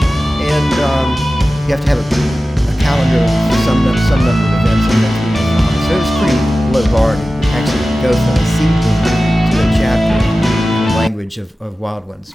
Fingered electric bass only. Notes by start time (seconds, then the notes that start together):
0.02 D2
0.48 D2
0.72 D2
1.18 D2
1.41 D3
2.10 D2
2.57 G#1
2.81 A1
3.26 A1
3.49 A1
3.95 A1
4.20 A1
4.66 A1
4.88 A2
5.35 E2
5.59 D2
6.04 D2
6.27 D2
6.73 D2
6.98 D3
7.66 D2
8.12 B1
8.36 A1
8.82 A1
9.07 A1
9.52 A1
9.75 A1
10.20 A1
10.44 A2
10.89 E2